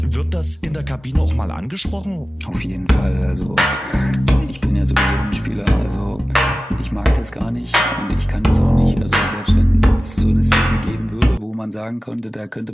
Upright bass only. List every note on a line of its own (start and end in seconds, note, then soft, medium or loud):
0.00 0.47 D#2 medium
0.63 0.92 C#2 medium
1.15 1.58 D#2 medium
1.85 2.42 D#2 medium
2.55 2.83 A#1 medium
2.89 3.32 C2 medium
3.41 3.70 C#2 medium
3.94 4.36 C2 medium
4.63 5.20 C2 medium
5.32 5.61 A1 medium
5.67 6.10 A#1 loud
6.19 6.48 C2 medium
6.71 7.14 A#1 medium
7.41 7.98 A#1 medium
8.10 8.38 F#1 medium
8.45 8.88 F1 loud
8.97 9.25 F#1 medium
9.48 9.91 F1 medium
10.18 10.75 F1 medium
10.87 11.16 A1 medium
11.22 11.37 A#1 loud